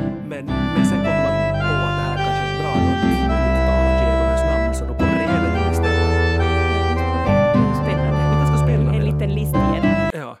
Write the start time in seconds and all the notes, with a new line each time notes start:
Already playing: G1
0.47 C2 C3 E3 G3 C4 D4 E4 D5
0.75 G1 C3 E3 G3 C4 E4
1.04 E4 E5
1.54 G5
1.60 F4 F5
2.16 G4 G5
2.74 F2 C3 F3 A3 C4 F4
3.02 C2 C3 F3 A3 C4 F4
3.29 E4 E5
4.99 E2 E3 G3 C4 E4 E5
5.27 E2 E3 G3 C4 E4 F4 F5
5.55 G4 G5
5.83 A4 A5
6.39 G4 G5
6.97 C4 C5
7.25 G1 B2 D3 G3 B3 D4 G4 D5
7.53 D2 B2 D3 G3 B3 C4 G4 C5
7.82 D4 D5
7.96 C4 C5
8.11 D4 D5
9.53 C2 C3 E3 G3 C4 D4 E4 C5
9.75 F5
9.82 G1 C3 E3 G3 D4 E4 E5